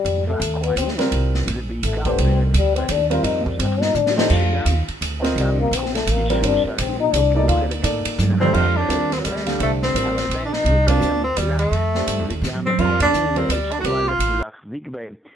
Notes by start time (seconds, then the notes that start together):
Already playing: G3
0.05 F2, ride
0.27 A3
0.40 D#2, hi-hat pedal, ride
0.63 B3, ride
0.76 D2 C4, hi-hat pedal, ride
0.88 snare
0.98 G3 C4 F4 A#4, snare, ride
1.12 C2, ride
1.35 snare
1.47 A#1, ride
1.83 A1 A3, hi-hat pedal, ride
2.05 A3 B3 D4 G4 C5, kick, ride
2.18 C2 C4, ride
2.42 D#3
2.54 D2 G3, hi-hat pedal, ride
2.76 C4, ride
2.88 D#2 D4, hi-hat pedal, ride
3.10 G3 C4 F4 A#4, ride
3.23 F2 D#4, ride
3.45 G3, kick
3.59 G2 C4, ride
3.81 D#4, snare
3.95 A2 D4, hi-hat pedal, mid tom
4.06 snare
4.16 A3 D4 D#4 G4 C5, snare
4.30 F2 F4, kick, crash
4.65 D#2, hi-hat pedal, ride
4.88 muted upright bass stroke, ride
5.01 D2, hi-hat pedal, ride
5.22 C4 F4 A#4 D#5, snare, ride
5.36 C2 G3, ride
5.60 A#3
5.71 A#1, hi-hat pedal, ride
5.76 C4
5.86 snare
5.95 A3, snare, ride
6.07 A1, hi-hat pedal, ride
6.11 A#3
6.30 G3 C4 F4 A#4, ride
6.42 G1 D4, ride
6.65 G3, muted upright bass stroke
6.78 A#1 C4, hi-hat pedal, ride
7.00 D#4
7.13 C2 D4, hi-hat pedal, ride
7.34 A#3 D#4 A4 D5
7.48 D2 F4, ride
7.71 ride
7.82 A2 A#3 D#4 A4 D5, hi-hat pedal, ride
8.05 muted upright bass stroke, ride
8.18 G2, hi-hat pedal, high tom
8.30 high tom
8.40 F2 A3 C4 D4 G4 C5, mid tom
8.54 F2 F4, kick, crash
8.76 D4
8.88 D#2 G3 C4 F4 A#4, hi-hat pedal, ride
9.12 C4, snare, ride
9.19 F#3
9.25 D2 G3, hi-hat pedal, ride
9.36 snare
9.45 D3 A3 G4 F5, snare, ride
9.59 C2 A3 D4 G4 C5, ride
9.82 C4, snare
9.94 A1 G3 C4 F4 A#4, hi-hat pedal, ride
10.18 snare, ride
10.29 A#1, ride
10.45 D4
10.53 D#4, snare
10.65 C2, ride
10.88 C4 D4 F4 A#4 F5, kick, ride
11.01 D2, hi-hat pedal
11.24 C4
11.37 D#2 G3, hi-hat pedal, ride
11.59 A3, ride
11.71 F2, ride
11.95 A3 D4 G4 C5, snare
12.07 G2, hi-hat pedal, ride
12.19 F2
12.30 D#2, ride
12.42 A2, snare, hi-hat pedal
12.55 high tom
12.66 C4, high tom
12.79 F2 G3 C4 F4 A#4, kick, crash
13.00 D4, kick, ride
13.13 D#2, hi-hat pedal
13.36 G3 C4 F4 A#4, ride
13.49 D2 G3, hi-hat pedal, ride
13.71 D4, ride
13.80 C2 G3 F#4
13.84 C4 F4 G4 A#4, ride
14.08 F4
14.19 A1, hi-hat pedal, ride